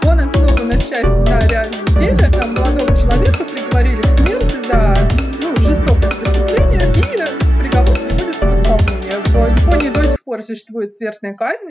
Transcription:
Already playing: analog synth pad C#4 E4 F#4 A4, ambient pad C#5
0.02 kick, closed hi-hat
0.34 synth stab A3 E4 F#4 C#5, kick, open hi-hat
0.48 wobble bass B1, synth stab A3 E4 F#4 C#5, closed hi-hat
0.57 cross-stick
0.71 wobble bass E1, closed hi-hat
0.80 ambient pad D4, analog synth pad D4 G4, open hi-hat
0.87 ambient pad G3
0.95 closed hi-hat
1.03 wobble bass E1, synth stab A3 F#4 G4 D5
1.26 synth stab A3 F#4 G4 E5, open hi-hat
1.41 wobble bass E2, kick, closed hi-hat
1.49 cross-stick
1.64 closed hi-hat
1.73 open hi-hat
1.87 kick, closed hi-hat
1.96 wobble bass B1, synth stab A3 F#4 G4 D5
2.19 wobble bass E2, finger snap, kick, open hi-hat
2.33 synth stab A3 F#4 G4 D5, closed hi-hat
2.42 cross-stick
2.56 synth stab A3 F#4 G4 D5, kick, cross-stick, closed hi-hat
2.65 synth stab B3 D4 A4 C#5, analog synth pad C#5, open hi-hat
2.78 ambient pad B4, closed hi-hat
2.88 wobble bass E1, synth stab B3 D4 A4 C#5, kick
2.99 ambient pad C#5
3.11 synth stab B3 D4 A4 C#5, open hi-hat
3.25 wobble bass E2, closed hi-hat
3.34 cross-stick
3.48 closed hi-hat
3.57 open hi-hat
3.71 kick, closed hi-hat
4.03 synth stab B3 D4 A4 C#5, kick, open hi-hat
4.17 wobble bass B1, synth stab B3 D4 A4 C#5, closed hi-hat
4.26 cross-stick
4.41 wobble bass E1, closed hi-hat
4.49 analog synth pad G4, open hi-hat
4.56 ambient pad G3
4.64 ambient pad F#5, closed hi-hat
4.72 wobble bass E1, synth stab A3 F#4 G4 D5
4.95 synth stab A3 F#4 G4 E5, open hi-hat
5.10 wobble bass E2, kick, closed hi-hat
5.18 ambient pad A5, cross-stick
5.33 closed hi-hat
5.42 open hi-hat
5.56 kick, closed hi-hat
5.65 wobble bass B1, synth stab A3 F#4 G4 D5
5.88 wobble bass E2, finger snap, kick, open hi-hat
6.02 synth stab A3 F#4 G4 D5, closed hi-hat
6.11 cross-stick
6.25 synth stab A3 F#4 G4 D5, kick, cross-stick, closed hi-hat
6.34 synth stab A3 F#4 G4 D5, open hi-hat
6.48 closed hi-hat
6.57 wobble bass E1, synth stab A3 E4 F#4 C#5, analog synth pad C#4 E4, ambient pad C#4, kick
6.69 ambient pad F#4 E5
6.80 synth stab A3 E4 F#4 C#5, open hi-hat
6.94 wobble bass E2, closed hi-hat
7.03 cross-stick
7.17 closed hi-hat
7.26 open hi-hat
7.40 kick, closed hi-hat
7.72 synth stab A3 E4 F#4 C#5, kick, open hi-hat
7.87 wobble bass B1, synth stab A3 E4 F#4 C#5, closed hi-hat
7.95 cross-stick
8.10 wobble bass E1, closed hi-hat
8.18 analog synth pad D4 G4, ambient pad D4, open hi-hat
8.32 ambient pad G3, closed hi-hat
8.42 wobble bass E1, synth stab A3 F#4 G4 D5
8.56 ambient pad F#5
8.65 synth stab A3 F#4 G4 E5, open hi-hat
8.79 wobble bass E2, kick, closed hi-hat
8.88 cross-stick
9.02 closed hi-hat
9.11 open hi-hat
9.25 kick, closed hi-hat
9.34 wobble bass B1, synth stab A3 F#4 G4 D5
9.57 wobble bass E2, finger snap, kick, open hi-hat
9.71 synth stab A3 F#4 G4 D5, closed hi-hat
9.80 cross-stick
9.95 synth stab A3 F#4 G4 D5, kick, cross-stick, closed hi-hat
10.03 synth stab B3 D4 A4 C#5, analog synth pad D4 C#5, open hi-hat

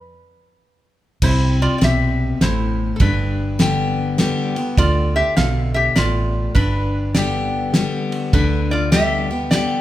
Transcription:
Already playing: resonator guitar played with a steel bar B4
1.22 fingered electric bass C2, steel-string acoustic guitar C3, resonator guitar played with a steel bar E4 C5, kick, crash
1.62 resonator guitar played with a steel bar F4 D5
1.78 fingered electric bass B1, steel-string acoustic guitar B2, resonator guitar played with a steel bar D5, snare, ride
1.84 resonator guitar played with a steel bar G4 E5
2.41 fingered electric bass A1, steel-string acoustic guitar A2, resonator guitar played with a steel bar E4 C5, snare, ride
2.96 steel-string acoustic guitar G2, resonator guitar played with a steel bar A4
3.00 fingered electric bass G1, resonator guitar played with a steel bar D4 B4, kick, ride
3.59 steel-string acoustic guitar D3 G3 B3 G4, snare, ride
4.18 steel-string acoustic guitar D3 G3 B3 G4, snare, ride
4.56 steel-string acoustic guitar B3 G4, ride
4.77 fingered electric bass D2, steel-string acoustic guitar D3, resonator guitar played with a steel bar F4 D5, kick, ride
5.16 resonator guitar played with a steel bar G4 E5
5.37 fingered electric bass B1, steel-string acoustic guitar B2, resonator guitar played with a steel bar A4 F5, snare, ride
5.74 resonator guitar played with a steel bar G4 E5
5.96 fingered electric bass A1, steel-string acoustic guitar A2, resonator guitar played with a steel bar F4 D5, snare, ride
6.55 fingered electric bass G1, steel-string acoustic guitar G2, resonator guitar played with a steel bar D4 B4, kick, ride
7.14 steel-string acoustic guitar D3 G3 B3 G4, resonator guitar played with a steel bar G4 D5, snare, ride
7.74 steel-string acoustic guitar D3 G3 B3 G4, snare, ride
8.12 ride
8.33 fingered electric bass D2, steel-string acoustic guitar D3, resonator guitar played with a steel bar D4 B4, kick, ride
8.71 resonator guitar played with a steel bar F4 D5
8.92 steel-string acoustic guitar D3 G3 B3 G4, resonator guitar played with a steel bar G4 E5, snare, ride
9.31 steel-string acoustic guitar B3 G4
9.51 steel-string acoustic guitar D3 G3 B3 G4, resonator guitar played with a steel bar G4 D5, snare, ride

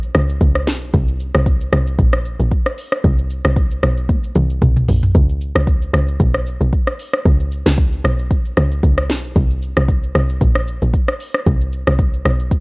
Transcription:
Already playing: log drum bass B1
0.03 shaker
0.15 log drum bass C#2, cross-stick, shaker
0.29 shaker
0.41 log drum bass C#2, kick, shaker
0.55 cross-stick, shaker
0.67 log drum bass B1, snare, open hi-hat, shaker
0.82 shaker
0.94 log drum bass C2, kick, shaker
1.08 shaker
1.20 shaker
1.34 log drum bass C2, cross-stick, shaker
1.46 kick, shaker
1.61 shaker
1.73 log drum bass C2, cross-stick, shaker
1.87 shaker
1.99 log drum bass A#1, kick, shaker
2.13 cross-stick, shaker
2.25 shaker
2.40 log drum bass A#1, shaker
2.52 kick, shaker
2.66 cross-stick, shaker
2.78 open hi-hat, shaker
2.92 cross-stick, shaker
3.04 log drum bass C2, kick, shaker
3.19 shaker
3.30 shaker
3.45 log drum bass C2, cross-stick, shaker
3.57 kick, shaker
3.71 shaker
3.83 log drum bass B1, cross-stick, shaker
3.97 shaker
4.09 kick, high tom, shaker
4.24 shaker
4.36 log drum bass C2, mid tom, shaker
4.50 shaker
4.62 log drum bass C2, kick, mid tom, shaker
4.76 mid tom, shaker
4.88 log drum bass A#1, floor tom, open hi-hat, shaker
5.03 floor tom, shaker
5.15 log drum bass C#2, kick, shaker
5.29 shaker
5.41 shaker
5.55 log drum bass C#2, cross-stick, shaker
5.67 kick, shaker
5.82 shaker
5.93 log drum bass C#2, cross-stick, shaker
6.08 shaker
6.20 log drum bass B1, kick, shaker
6.34 cross-stick, shaker
6.46 shaker
6.61 log drum bass B1, shaker
6.73 kick, shaker
6.87 cross-stick, shaker
6.99 open hi-hat, shaker
7.13 cross-stick, shaker
7.25 log drum bass C#2, kick, shaker
7.40 shaker
7.52 shaker
7.66 log drum bass C#2, snare, shaker
7.78 kick, shaker
7.93 shaker
8.04 log drum bass B1, cross-stick, shaker
8.19 shaker
8.31 kick, shaker
8.45 shaker
8.57 log drum bass C#2, cross-stick, shaker
8.71 shaker
8.83 log drum bass C#2, kick, shaker
8.98 cross-stick, shaker
9.10 log drum bass B1, snare, open hi-hat, shaker
9.24 shaker
9.36 log drum bass C2, kick, shaker
9.50 shaker
9.62 shaker
9.77 log drum bass C2, cross-stick, shaker
9.88 kick, shaker
10.03 shaker
10.15 log drum bass C2, cross-stick, shaker
10.29 shaker
10.41 log drum bass A#1, kick, shaker
10.55 cross-stick, shaker
10.67 shaker
10.82 log drum bass A#1, shaker
10.94 kick, shaker
11.08 cross-stick, shaker
11.20 open hi-hat, shaker
11.34 cross-stick, shaker
11.46 log drum bass C2, kick, shaker
11.61 shaker
11.72 shaker
11.87 log drum bass C2, cross-stick, shaker
11.99 kick, shaker
12.14 shaker
12.25 log drum bass B1, cross-stick, shaker
12.40 shaker
12.51 kick, shaker

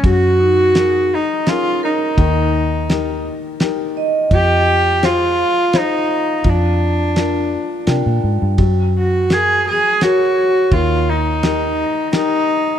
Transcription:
Already playing: vibraphone C#4
0.03 fingered electric bass F#2, upright piano F#3, kick, ride
0.08 cello F#4
0.40 vibraphone D#4
0.75 upright piano F#4 G#4 A#4, snare, ride
1.15 cello D#4
1.47 upright piano C#4 G#4 A#4, cello F4, snare, ride
1.83 cello D#4, vibraphone A#4
2.17 fingered electric bass D#2, upright piano D#3, kick, ride
2.89 upright piano D#4 G4 A#4, snare, ride
3.60 upright piano D#4 G4 A#4, snare, ride
3.97 vibraphone D#5
4.31 fingered electric bass F2, upright piano F3, cello G4, kick, ride
5.03 upright piano F4 G#4 C5, cello F4, snare, ride
5.38 vibraphone F5
5.73 upright piano F4 G#4 C5, snare, ride
5.78 cello D#4
6.44 fingered electric bass F2, upright piano F3, kick, ride
6.49 cello D4
7.16 upright piano D4 F4 A#4, snare, ride
7.87 fingered electric bass C3, upright piano D4 F4 A#4, vibraphone G5, snare, ride
8.06 fingered electric bass A#2
8.24 fingered electric bass G#2
8.42 fingered electric bass G2
8.58 fingered electric bass F#2, upright piano F#3, kick, ride
8.98 cello F#4
9.30 upright piano F#4 G#4 A#4, cello G#4, snare, ride
9.69 cello G#4
10.01 upright piano F#4 G#4 A#4, cello F#4, vibraphone C#5, snare, ride
10.71 fingered electric bass D#2, upright piano D#3, cello F4, kick, ride
11.09 cello D#4
11.43 upright piano D#4 G4 A#4, snare, ride
12.12 upright piano D#4 G4 A#4, cello D#4, snare, ride

